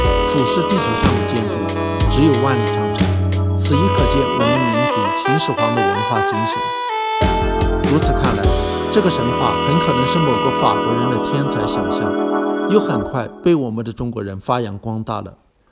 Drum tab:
CC |------------------------|x-----------------------|x-----------------------|
HH |x-x-x-x-x-x-x-x-x-x-x-x-|x-----------------x-x-x-|------------------------|
SD |------o-----------o-----|------------------o--o-o|------------------------|
BD |o-----------o-----------|o-----------------ooo-o-|o-----------------------|